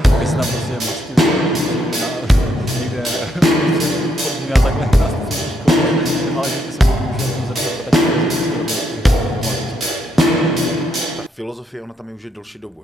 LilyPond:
\new DrumStaff \with { instrumentName = "Drums" } \drummode { \time 6/8 \tempo 4. = 53 <hh bd>8 hh8 hh8 <hh sn>8 hh8 hh8 | <hh bd>8 hh8 hh8 <hh sn>8 hh8 hh8 | <hh bd>8 <hh bd>8 hh8 <hh sn>8 hh8 hh8 | <hh bd>8 hh8 hh8 <hh sn>8 hh8 hh8 |
<hh bd>8 hh8 hh8 <hh sn>8 hh8 hh8 | }